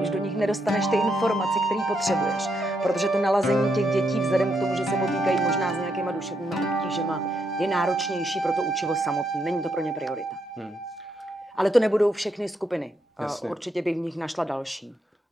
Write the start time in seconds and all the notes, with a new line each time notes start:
Already playing: D3
0.68 G3 G5
0.83 C6
0.89 A#5
1.08 C6
1.41 A#5
1.77 G5
1.95 F5
2.07 G3
2.13 G5
2.46 F5
2.62 D5
2.79 D5
2.86 C5
2.94 D5
3.43 C3 C5
3.64 D5
3.81 D5
4.15 D5
4.43 G5
4.51 F5
4.86 G3 G5
5.07 D4
5.29 G4
5.49 A#4
5.70 D5
6.52 G3
6.56 D4
6.62 G4 G5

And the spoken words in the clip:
už do nich nedostaneš ty informace, které potřebuješ. Protože to nalazení těch dětí vzhledem k tomu, že se potýkají možná s nějakýma duševníma obtížema, je náročnější pro to učivo samotné. Není to pro ně priorita. Mm. Ale to nebudou všechny skupiny. Jasně. Určitě bych v nich našla další.